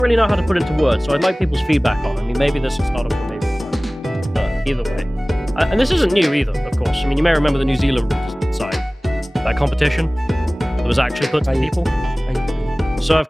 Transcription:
Already playing: B1 F#3 B3 D#4 A4
0.17 A5
0.29 D#2 F#3 B3 D#4 G4 A4 B4 A5, kick, cross-stick, shaker
0.47 low bongo, shaker
0.60 B1 F#3 B3 D#4 A4 F#5, kick, cross-stick, low conga, shaker
0.79 B4 D#5, low bongo
0.92 F#4 A4, kick, shaker
1.09 F#3 B3 D#4 A4 D#5, low bongo, shaker
1.23 F#4 B4 F#5, clap, high bongo, shaker
1.41 B1
1.54 F#4 A4 A5, low conga, shaker
1.72 B1, shaker
1.85 E1 E3 B3 D4 G4 A5, kick, cross-stick, low conga, shaker
2.04 E4 G4
2.17 E4 G4, low bongo, shaker
2.35 E3 B3 D4 G4 G5, cross-stick, shaker
2.48 E4 A4, high bongo, shaker
2.67 A5
2.79 E1 E3 B3 D4 G4 G5, kick, shaker
2.97 high bongo, low bongo, shaker
3.10 E3 B3 D4 G4 A5, kick, cross-stick, low conga, shaker
3.29 low bongo
3.42 G4 B4 G5, kick, open hi-hat, shaker
3.60 E3 B3 D4 G4, low bongo, shaker
3.73 kick, snare, high bongo, shaker
3.84 snare
4.04 E3 B3 D4 G4 B4 E5, mid tom, low conga, shaker
4.15 floor tom
4.22 floor tom, high bongo, shaker
4.35 D1 F#3 B3 D4 A4 D5 E5 F#5, kick, cross-stick, low conga, shaker
4.67 B4 D5, low bongo, shaker
4.85 F#3 B3 D4 G4 A4 B4 D5, cross-stick, shaker
4.98 high bongo, shaker
5.17 F#5
5.29 F#1 F#3 B3 D4 G4 A4 B4 F#5, kick, cross-stick, shaker
5.48 low bongo, shaker
5.60 D1 F#3 B3 D4 A4 E5, kick, cross-stick, low conga, shaker
5.79 B4 D5, low bongo
5.92 F#4 A4, kick, shaker
6.10 F#3 B3 D4 A4 D5, low bongo, shaker
6.23 F#4 B4 E5, clap, high bongo, shaker
6.41 E1
6.54 G4 B4 F#5, low conga, shaker
6.72 C#2, shaker
6.85 F#1 F#3 C#4 E4 A4 F#5, kick, cross-stick, low conga, shaker
7.04 F#4 A4
7.17 A4 C#5, low bongo, shaker
7.35 F#3 C#4 E4 A4 E5, cross-stick, shaker
7.48 A4 C#5, high bongo, shaker
7.67 F#5
7.79 F#1 F#3 C#4 E4 A4 E5, kick, shaker
7.97 low bongo, shaker
8.10 F#3 C#4 E4 A4 F#5, kick, cross-stick, low conga, shaker
8.29 low bongo
8.42 F#4 A4, kick, shaker
8.60 F#3 C#4 E4 A4 E5, low bongo, shaker
8.73 F#5, kick, clap, high bongo, shaker
9.04 F#3 C#4 D4 E4 F#4 A4 E5, kick, low conga, shaker
9.23 shaker
9.35 B1 F#3 B3 D#4 A4 D#5 F#5, kick, cross-stick, low conga, shaker
9.67 B4 D#5, low bongo, shaker
9.85 F#3 B3 D#4 G4 A4 B4 D#5, cross-stick, shaker
9.98 high bongo, shaker
10.17 A5
10.29 D#2 F#3 B3 D#4 G4 A4 B4 A5, kick, cross-stick, shaker
10.48 low bongo, shaker
10.60 B1 F#3 B3 D#4 A4 F#5, kick, cross-stick, low conga, shaker
10.79 B4 D#5, low bongo
10.92 F#4 A4, kick, shaker
11.10 F#3 B3 D#4 A4 D#5, low bongo, shaker
11.23 F#4 B4 F#5, clap, high bongo, shaker
11.41 B1
11.54 F#4 A4 A5, low conga, shaker
11.72 B1, shaker
11.85 E1 E3 B3 D4 G4 A5, kick, cross-stick, low conga, shaker
12.04 E4 G4
12.17 G4 B4, low bongo, shaker
12.35 E3 B3 D4 G4 G5, cross-stick, shaker
12.48 E4 A4, high bongo, shaker
12.67 A5
12.79 E1 E3 B3 D4 G4 G5, kick, cross-stick, shaker
12.97 high bongo, low bongo, shaker
13.10 E3 B3 D4 G4 A5, kick, cross-stick, low conga, shaker

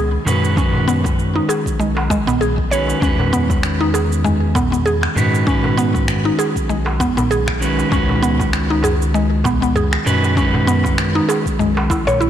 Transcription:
Already playing: C#2 D#3 G#3 C#4 F#4 G#4 B4
0.25 F#2 D#3 G#3 C#4 F#4 B4, darbuka dum, shaker
0.43 darbuka ka, shaker
0.55 D#3 G#3 C#4 F#4 B4, kick, shaker
0.73 darbuka ka, darbuka dum
0.88 B3, shaker
1.04 kick, darbuka tek, shaker
1.19 shaker
1.36 D#4
1.49 G#4, darbuka tek, shaker
1.66 kick, shaker
1.80 B1 G#3, shaker
1.97 darbuka tek
2.10 G#3, kick, darbuka tek, shaker
2.27 B3, darbuka tek, darbuka dum, shaker
2.41 G#4, shaker
2.58 kick
2.70 D#3 G#3 C#4 F#4 B4 C#5, shaker
2.88 darbuka ka, shaker
3.00 E2 D#3 G#3 C#4 F#4, kick, shaker
3.04 B4
3.19 darbuka ka, darbuka dum
3.33 B3, mid tom, shaker
3.50 kick, darbuka tek, shaker
3.63 finger snap, shaker
3.81 D#4
3.94 G#4, darbuka tek, shaker
4.12 shaker
4.24 G#3, mid tom, shaker
4.55 B3, kick, darbuka ka, darbuka tek, darbuka dum, shaker
4.72 B3, shaker
4.86 G#4, shaker
5.03 finger snap
5.15 G#2 D#3 G#3 C#4 F#4 B4, mid tom, darbuka dum, shaker
5.34 darbuka ka, shaker
5.45 D#3 G#3 C#4 F#4, kick, shaker
5.49 B4
5.64 darbuka ka, darbuka dum
5.77 B3, shaker
5.94 kick, darbuka tek, shaker
6.08 finger snap, mid tom, shaker
6.25 D#4
6.39 G#4, darbuka tek, shaker
6.56 kick, shaker
6.69 B1 G#3, shaker
6.86 darbuka tek
7.00 B3, kick, mid tom, darbuka tek, shaker
7.17 B3, darbuka tek, darbuka dum, shaker
7.31 G#4, shaker
7.48 finger snap, kick
7.60 D#3 G#3 C#4 F#4 B4, shaker
7.79 darbuka ka, shaker
7.89 C#2 D#3 G#3 C#4 F#4 B4, kick, mid tom, shaker
8.09 darbuka ka, darbuka dum
8.23 B3, shaker
8.39 kick, darbuka tek, shaker
8.53 finger snap, shaker
8.70 D#4
8.83 G#4, mid tom, darbuka tek, shaker
9.02 shaker
9.14 G#3, shaker
9.44 B3, kick, darbuka ka, darbuka tek, darbuka dum, shaker
9.62 B3, shaker
9.76 G#4, mid tom, shaker
9.93 finger snap
10.05 F#2 D#3 G#3 C#4 F#4 B4, darbuka dum, shaker
10.24 darbuka ka, shaker
10.35 D#3 G#3 C#4 F#4 B4, kick, shaker
10.54 darbuka ka, darbuka dum
10.67 B3, mid tom, shaker
10.84 kick, darbuka tek, shaker
10.98 finger snap, shaker
11.15 D#4
11.29 G#4, darbuka tek, shaker
11.46 kick, shaker
11.59 B1 G#3, mid tom, shaker
11.77 darbuka tek
11.90 E4, kick, darbuka tek, shaker
12.07 C#5, darbuka tek, darbuka dum, shaker
12.21 E4, shaker

